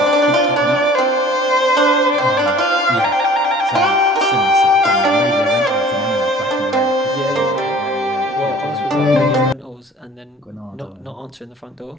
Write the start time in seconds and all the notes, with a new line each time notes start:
Already playing: D5
0.06 D4
0.13 D4
0.22 D4
0.34 F4
0.56 D4 D5
0.95 C4 C5
1.77 D4
2.11 D5
2.18 C4 C5
2.37 D4 D5
2.46 D4 D5 F5
2.57 F4 F5
2.99 G5
3.04 A#5
3.12 G5
3.20 A#5
3.24 G5
3.36 A#5
3.45 G5
3.51 A#5
3.60 G5
3.69 A#5
3.75 G4 G5
4.16 A#4
4.20 G4 G5
4.83 F4 F5
5.04 D4 D5
5.46 D5
5.67 C4 C5
6.51 D4
6.73 C4 C5
7.36 A#3
7.58 G3 G4
8.91 D3 D4 D5
8.96 D5
9.14 C3 C5
9.34 C3 C4 C5
9.39 C5